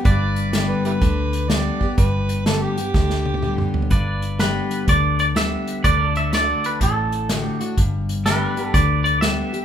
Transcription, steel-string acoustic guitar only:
0.05 G2
0.53 D3 G3 B3 G4
1.01 D3
1.49 D3 G3 B3 G4
1.80 B3 G4
1.98 G2
2.46 D3 G3 B3 G4
2.77 B3 G4
2.94 D3
3.42 D3 G3 B3 G4
3.91 G2
4.39 D3 G3 B3 G4
4.88 D3
5.35 D3 G3 B3 G4
5.84 D3
6.32 D3 A3 D4 F#4
6.81 A2
7.29 D3 A3 D4 F#4
7.60 D4 F#4
7.78 G2
8.25 D3 G3 B3 G4
8.56 B3 G4
8.74 D3
9.22 D3 G3 B3 G4
9.53 B3 G4

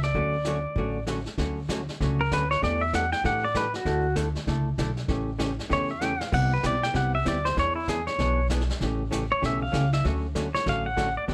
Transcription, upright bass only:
0.15 D2
0.76 A1
1.38 D2
2.00 C#2
2.31 D2
2.62 E2
3.24 A2
3.85 D2
4.47 C#2
4.78 B1
5.08 A1
5.71 E2
6.33 C2
6.64 B1
6.94 C2
7.26 D2
7.57 E2
8.19 B1
8.81 A1
9.43 B1
9.73 C#2
10.04 D2
10.66 A1
11.28 G1

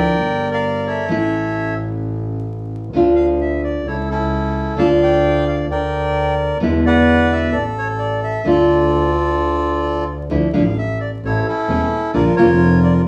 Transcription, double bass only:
Already playing: D2
0.16 G1
1.08 A1
2.93 D2
3.85 C#2
4.78 D2
5.69 D2
6.61 E2
7.53 A1
8.45 D2
10.30 D2
10.54 A1
11.24 A1
11.69 E1
12.15 A#1
12.38 F1

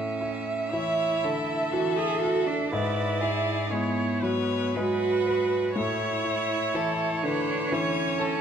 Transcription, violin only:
0.72 C#5
1.24 A4
2.72 B4
3.21 G#4
3.72 E4
4.24 C#5
4.76 B4
5.77 C#5
6.75 A4
7.25 B4
7.74 C#5
8.21 A4

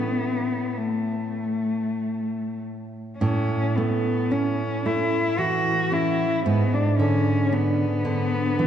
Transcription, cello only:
Already playing: B3
0.77 A3
3.18 C#4
3.76 B3
4.32 C#4
4.86 E4
5.39 F#4
5.93 E4
6.46 B3
6.73 D4
6.99 C#4
7.53 B3

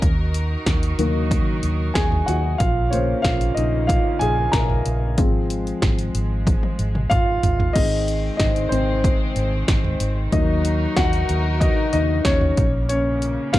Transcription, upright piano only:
0.98 D#3 F#3 A#3
1.94 G#4 G#5
2.26 F#4 F#5
2.58 F4 F5
2.90 C#3 A#3 C#4 C5 C#5
3.22 F4 F5
3.54 D#4 D#5
3.87 F4 F5
4.19 G#4 G#5
4.52 A#4 A#5
5.17 F3 G#3 C4
7.10 F4 F5
7.73 G#3 C4 D#4 D#5
8.37 D#4 D#5
8.69 C4 C5
10.32 F#3 A#3 D#4 D#5
10.96 F#4 F#5
11.60 D#4 D#5
11.93 D#4 D#5
12.25 C#4 C#5
12.89 C#4 C#5
13.53 C#3 A#3 C4 F4 F5

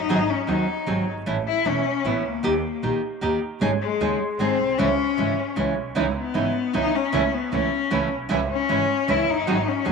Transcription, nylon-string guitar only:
0.09 D#3 F#3 C4 D#4 G#4
0.47 D#3 F#3 C4 D#4 G#4
0.86 D#3 F#3 C4 D#4 G#4
1.26 E3 A3 C#4 E4
1.65 E3 A3 C#4 E4
2.04 E3 A3 C#4 E4
2.43 D#3 A#3 D#4 G4
2.83 D#3 A#3 D#4 G4
3.21 D#3 A#3 D#4 G4
3.61 C#3 G#3 C#4 D#4 G#4
4.01 C#3 G#3 C#4 D#4 G#4
4.39 D#3 G#3 C4 D#4 G#4
4.78 C#3 E3 G#3 C#4 E4
5.17 C#3 E3 G#3 C#4 E4
5.56 C#3 E3 G#3 C#4 E4
5.95 C#3 E3 G#3 D#4 E4
6.34 C#3 E3 G#3 D#4 E4
6.73 C#3 E3 G#3 D#4 E4
7.12 C#3 E3 A3 C#4 E4
7.52 C#3 E3 A3 C#4 E4
7.90 C#3 E3 A3 C#4 E4
8.29 C#3 E3 G#3 C#4 E4
8.69 C#3 E3 G#3 C#4 E4
9.08 C#3 E3 G#3 C#4 E4
9.47 D#3 F#3 C4 D#4 G#4
9.85 D#3 F#3 C4 D#4 G#4

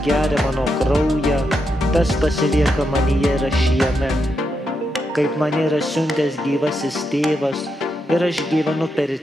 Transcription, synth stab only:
0.09 G3 A#3 D#4 A#4
0.38 G3 A#3 D#4 A4
0.66 G3 A#3 D#4 G4
0.95 G3 A#3 D#4 A#4
1.23 G3 A#3 D#4 G4
1.52 G3 A#3 D#4 G4
1.81 G3 A#3 D#4 G4
2.09 G3 C4 D#4 G4
2.38 G3 C4 D#4 G4
2.66 G3 C4 D#4 G4
2.95 G3 C4 D#4 G4
3.24 G3 C4 D#4 G4
3.52 G3 C4 D#4 G4
3.81 G3 C4 D#4 G4
4.09 G3 C4 D#4 G4
4.38 A#3 C4 D4 F4
4.66 A#3 C4 D4 F4
4.95 A#3 C4 D4 G4
5.24 A#3 C4 D4 F4
5.52 A#3 C4 D4 F4
5.81 A#3 C4 D4 F4
6.09 A#3 C4 D4 F4
6.38 A#3 C4 D4 F4
6.67 G3 A#3 D4 F4
6.95 G3 A#3 D4 F4
7.23 G3 A#3 D4 G4
7.52 G3 A#3 D4 F4
7.81 G3 A#3 D4 F4
8.09 G3 A#3 D4 F4
8.38 G3 A#3 D4 F4
8.66 G3 A#3 D#4 G4

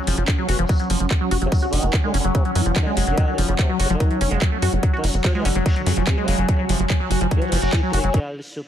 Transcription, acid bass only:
0.07 F3
0.18 F3
0.28 F3
0.38 F#3
0.49 F#4
0.59 F3
0.69 F#3
0.80 F#3
0.90 F3
1.00 F3
1.11 F3
1.21 F#3
1.31 F#4
1.42 F#3
1.52 F#3
1.62 F#4
1.73 C#4
1.83 F#3
1.93 F3
2.04 G#3
2.14 C#4
2.24 F#3
2.35 F#3
2.45 F#3
2.55 F#3
2.66 F3
2.76 F3
2.87 G#3
2.97 G#3
3.07 F#3
3.18 F#3
3.28 F#3
3.38 F3
3.49 F3
3.59 F3
3.69 F#3
3.80 F#4
3.90 F3
4.00 F#3
4.11 F#3
4.21 C#4
4.31 G#3
4.42 F#3
4.52 A3
4.62 F#4
4.73 F#3
4.83 F#3
4.93 F#4
5.04 C#4
5.14 F#3
5.24 F3
5.35 G#3
5.45 C#4
5.55 F#3
5.66 F#3
5.76 F#3
5.86 F#3
5.97 F3
6.07 F3
6.18 G#3
6.28 G#3
6.38 F#3
6.59 F#3
6.69 F3
6.80 F3
6.90 F3
7.00 F#3
7.11 F#4
7.21 F3
7.31 F#3
7.42 F#3
7.52 F3
7.62 F#4
7.73 F3
7.83 F#3
7.93 F#4
8.04 F#3
8.14 F#3

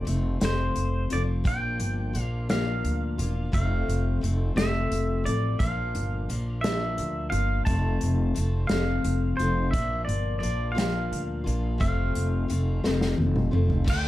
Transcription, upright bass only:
0.07 F1
0.42 F1
0.77 F1
1.12 F1
1.45 A#1
1.80 G1
2.15 A#1
2.84 D2
3.19 E1
3.54 F1
3.88 F1
4.23 F1
4.56 F1
4.91 F1
5.26 A1
5.60 A#1
5.95 G1
6.29 A#1
6.99 D2
7.32 G1
7.66 F1
8.03 F1
8.38 F1
8.71 F1
9.05 F1
9.39 F1
9.73 A#1
10.07 G1
10.42 A#1
11.12 D2
11.46 A#1
11.81 F1
12.17 F1
12.51 F1
12.85 F1
13.19 F1
13.54 F1
13.88 D2

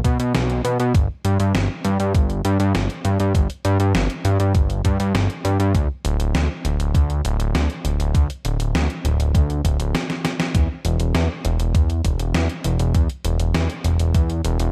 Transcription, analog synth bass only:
0.04 B2
0.20 B2
0.35 B1
0.65 B2
0.80 B2
0.94 G1
1.25 G2
1.40 G2
1.55 G1
1.85 G2
2.00 G2
2.14 G1
2.45 G2
2.60 G2
2.75 G1
3.05 G2
3.20 G2
3.35 G1
3.65 G2
3.80 G2
3.95 G1
4.25 G2
4.40 G2
4.55 G1
4.85 G2
5.00 G2
5.15 G1
5.45 G2
5.60 G2
5.75 D2
6.05 D1
6.20 D1
6.35 D2
6.65 D1
6.80 D1
6.95 D2
7.25 D1
7.40 D1
7.55 D2
7.85 D1
8.00 D1
8.15 D2
8.45 D1
8.60 D1
8.75 D2
9.05 D1
9.20 D1
9.35 D2
9.65 D1
9.80 D1
10.55 E2
10.85 E1
11.00 E1
11.15 E2
11.45 E1
11.60 E1
11.75 E2
12.05 E1
12.20 E1
12.35 E2
12.65 E1
12.80 E1
12.95 E2
13.25 E1
13.39 E1
13.54 E2
13.85 E1
14.00 E1
14.15 E2
14.45 E1
14.60 E1

